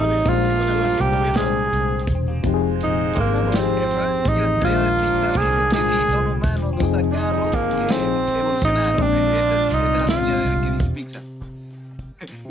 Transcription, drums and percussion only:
0.26 kick, closed hi-hat
0.62 closed hi-hat
0.98 closed hi-hat
1.34 snare, closed hi-hat
1.73 closed hi-hat
2.07 kick, closed hi-hat
2.44 kick, closed hi-hat
2.81 closed hi-hat
3.16 kick, closed hi-hat
3.52 snare, closed hi-hat
3.91 closed hi-hat
4.25 kick, closed hi-hat
4.61 kick, closed hi-hat
4.98 closed hi-hat
5.34 kick, closed hi-hat
5.70 snare, closed hi-hat
6.09 closed hi-hat
6.44 kick, closed hi-hat
6.80 kick, closed hi-hat
7.17 closed hi-hat
7.52 kick, closed hi-hat
7.89 snare, closed hi-hat
8.27 closed hi-hat
8.61 kick, closed hi-hat
8.98 kick, closed hi-hat
9.35 closed hi-hat
9.70 closed hi-hat
10.07 snare, closed hi-hat
10.46 closed hi-hat
10.80 kick, closed hi-hat

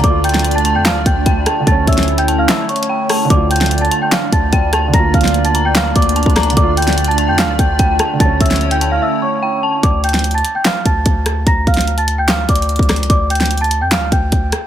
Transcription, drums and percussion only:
0.04 kick, closed hi-hat
0.24 closed hi-hat
0.29 closed hi-hat
0.34 snare, closed hi-hat
0.39 closed hi-hat
0.44 closed hi-hat
0.51 closed hi-hat
0.58 closed hi-hat
0.65 closed hi-hat
0.85 snare, clap, closed hi-hat
1.06 kick, closed hi-hat
1.26 kick, closed hi-hat
1.46 cross-stick, closed hi-hat
1.67 kick, closed hi-hat
1.87 kick, closed hi-hat
1.93 closed hi-hat
1.98 snare, closed hi-hat
2.03 closed hi-hat
2.08 closed hi-hat
2.18 closed hi-hat
2.28 closed hi-hat
2.49 snare, clap, closed hi-hat
2.69 closed hi-hat
2.76 closed hi-hat
2.83 closed hi-hat
3.09 cross-stick, open hi-hat
3.30 kick, closed hi-hat
3.51 closed hi-hat
3.56 closed hi-hat
3.61 snare, closed hi-hat
3.66 closed hi-hat
3.71 closed hi-hat
3.78 closed hi-hat
3.85 closed hi-hat
3.91 closed hi-hat
4.12 snare, clap, closed hi-hat
4.32 kick, closed hi-hat
4.53 kick, closed hi-hat
4.73 cross-stick, closed hi-hat
4.94 kick, closed hi-hat
5.14 kick, closed hi-hat
5.21 snare, closed hi-hat
5.28 closed hi-hat
5.34 closed hi-hat
5.45 closed hi-hat
5.55 closed hi-hat
5.75 snare, clap, closed hi-hat
5.96 kick, closed hi-hat
6.02 closed hi-hat
6.09 closed hi-hat
6.16 closed hi-hat
6.23 kick, closed hi-hat
6.30 closed hi-hat
6.36 cross-stick, snare, closed hi-hat, open hi-hat
6.43 closed hi-hat
6.50 closed hi-hat
6.57 kick, closed hi-hat
6.77 closed hi-hat
6.82 closed hi-hat
6.87 snare, closed hi-hat
6.93 closed hi-hat
6.98 closed hi-hat
7.04 closed hi-hat
7.11 closed hi-hat
7.18 closed hi-hat
7.39 snare, clap, closed hi-hat
7.59 kick, closed hi-hat
7.79 kick, closed hi-hat
7.99 cross-stick, closed hi-hat
8.20 kick, closed hi-hat
8.41 kick, closed hi-hat
8.46 closed hi-hat
8.51 snare, closed hi-hat
8.56 closed hi-hat
8.61 closed hi-hat
8.71 closed hi-hat
8.81 closed hi-hat
9.83 kick, closed hi-hat
10.04 closed hi-hat
10.09 closed hi-hat
10.14 snare, closed hi-hat
10.19 closed hi-hat
10.24 closed hi-hat
10.31 closed hi-hat
10.38 closed hi-hat
10.45 closed hi-hat
10.65 snare, clap, closed hi-hat
10.85 kick, closed hi-hat
11.06 kick, closed hi-hat
11.26 cross-stick, closed hi-hat
11.47 kick, closed hi-hat
11.67 kick, closed hi-hat
11.74 snare, closed hi-hat
11.81 closed hi-hat
11.87 closed hi-hat
11.98 closed hi-hat
12.08 closed hi-hat
12.28 snare, clap, closed hi-hat
12.49 kick, closed hi-hat
12.55 closed hi-hat
12.62 closed hi-hat
12.69 closed hi-hat
12.76 kick, closed hi-hat
12.83 closed hi-hat
12.89 cross-stick, snare, closed hi-hat, open hi-hat
12.96 closed hi-hat
13.03 closed hi-hat
13.10 kick, closed hi-hat
13.30 closed hi-hat
13.35 closed hi-hat
13.40 snare, closed hi-hat
13.46 closed hi-hat
13.51 closed hi-hat
13.57 closed hi-hat
13.64 closed hi-hat
13.71 closed hi-hat
13.92 snare, clap, closed hi-hat
14.12 kick, closed hi-hat
14.32 kick, closed hi-hat
14.52 cross-stick, closed hi-hat

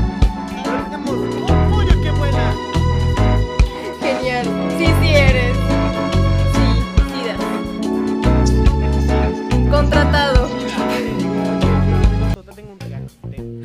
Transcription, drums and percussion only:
0.22 kick, cross-stick, closed hi-hat
0.48 closed hi-hat
0.65 closed hi-hat
1.07 closed hi-hat
1.32 closed hi-hat
1.48 closed hi-hat
1.73 closed hi-hat
1.90 kick, cross-stick, closed hi-hat
2.16 closed hi-hat
2.32 closed hi-hat
2.74 closed hi-hat
3.00 closed hi-hat
3.17 closed hi-hat
3.59 kick, cross-stick, closed hi-hat
3.85 closed hi-hat
4.02 open hi-hat
4.44 closed hi-hat
4.70 closed hi-hat
4.86 closed hi-hat
5.28 kick, cross-stick, closed hi-hat
5.54 closed hi-hat
5.70 cross-stick, closed hi-hat
6.13 closed hi-hat
6.38 closed hi-hat
6.56 closed hi-hat
6.81 closed hi-hat
6.97 kick, cross-stick, closed hi-hat
7.23 closed hi-hat
7.41 closed hi-hat
7.83 closed hi-hat
8.07 closed hi-hat
8.24 closed hi-hat
8.49 closed hi-hat
8.66 kick, cross-stick, closed hi-hat
8.93 closed hi-hat
9.09 closed hi-hat
9.51 closed hi-hat
9.76 closed hi-hat
9.93 closed hi-hat
10.35 kick, cross-stick, closed hi-hat
10.60 closed hi-hat
10.78 closed hi-hat
11.03 closed hi-hat
11.20 closed hi-hat
11.45 closed hi-hat
11.61 closed hi-hat
12.04 kick, cross-stick, closed hi-hat
12.30 closed hi-hat

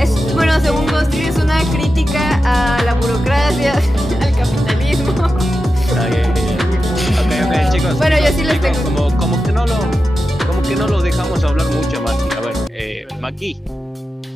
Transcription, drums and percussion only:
0.05 closed hi-hat
0.16 open hi-hat, tambourine
0.28 closed hi-hat, tambourine
0.40 kick, closed hi-hat, tambourine
0.53 closed hi-hat
0.64 open hi-hat, tambourine
0.76 closed hi-hat, tambourine
0.88 kick, clap, closed hi-hat, tambourine
1.00 closed hi-hat
1.12 open hi-hat, tambourine
1.24 closed hi-hat, tambourine
1.35 kick, closed hi-hat, tambourine
1.48 closed hi-hat
1.59 open hi-hat, tambourine
1.71 closed hi-hat, tambourine
1.83 kick, closed hi-hat, tambourine
1.95 closed hi-hat
2.07 open hi-hat, tambourine
2.19 closed hi-hat, tambourine
2.31 kick, closed hi-hat, tambourine
2.43 closed hi-hat
2.54 open hi-hat, tambourine
2.66 closed hi-hat, tambourine
2.78 kick, clap, closed hi-hat, tambourine
2.91 closed hi-hat
3.02 open hi-hat, tambourine
3.14 closed hi-hat, tambourine
3.26 kick, closed hi-hat, tambourine
3.38 closed hi-hat
3.50 open hi-hat, tambourine
3.62 closed hi-hat, tambourine
3.74 kick, closed hi-hat, tambourine
3.86 closed hi-hat
3.97 open hi-hat, tambourine
4.09 closed hi-hat, tambourine
4.21 kick, closed hi-hat, tambourine
4.33 closed hi-hat
4.44 open hi-hat, tambourine
4.57 closed hi-hat, tambourine
4.68 kick, clap, closed hi-hat, tambourine
4.81 closed hi-hat
4.93 open hi-hat, tambourine
5.05 closed hi-hat, tambourine
5.17 kick, closed hi-hat, tambourine
5.29 closed hi-hat
5.40 open hi-hat, tambourine
5.53 closed hi-hat, tambourine
5.64 kick, closed hi-hat, tambourine
5.76 closed hi-hat
5.88 open hi-hat, tambourine
6.00 closed hi-hat, tambourine
6.12 kick, closed hi-hat, tambourine
6.24 closed hi-hat
6.36 open hi-hat, tambourine
6.47 closed hi-hat, tambourine
6.59 kick, clap, closed hi-hat, tambourine
6.72 closed hi-hat
6.83 open hi-hat, tambourine
6.95 closed hi-hat, tambourine
7.06 kick, closed hi-hat, tambourine
7.19 closed hi-hat
7.31 open hi-hat, tambourine
7.42 closed hi-hat, tambourine
7.54 kick, closed hi-hat, tambourine
7.67 closed hi-hat
7.78 open hi-hat, tambourine
7.91 closed hi-hat, tambourine
8.02 kick, closed hi-hat, tambourine
8.14 closed hi-hat
8.26 open hi-hat, tambourine
8.38 closed hi-hat, tambourine
8.49 kick, clap, closed hi-hat, tambourine
8.62 closed hi-hat
8.73 open hi-hat, tambourine
8.85 closed hi-hat, tambourine
8.97 kick, closed hi-hat, tambourine
9.09 closed hi-hat
9.21 open hi-hat, tambourine
9.33 closed hi-hat, tambourine
9.45 kick, closed hi-hat, tambourine
9.57 closed hi-hat
9.68 open hi-hat, tambourine
9.81 closed hi-hat, tambourine
9.93 kick, closed hi-hat, tambourine
10.05 closed hi-hat
10.16 open hi-hat, tambourine
10.29 closed hi-hat, tambourine
10.40 kick, clap, closed hi-hat, tambourine
10.52 closed hi-hat
10.64 open hi-hat, tambourine
10.76 closed hi-hat, tambourine
10.88 kick, closed hi-hat, tambourine
11.00 closed hi-hat
11.12 open hi-hat, tambourine
11.24 closed hi-hat, tambourine
11.35 kick, closed hi-hat, tambourine
11.48 closed hi-hat
11.59 open hi-hat, tambourine
11.71 closed hi-hat, tambourine
11.82 closed hi-hat, tambourine
11.95 closed hi-hat
12.07 open hi-hat, tambourine
12.19 closed hi-hat, tambourine
12.31 clap, closed hi-hat, tambourine
12.43 closed hi-hat
12.55 open hi-hat, tambourine

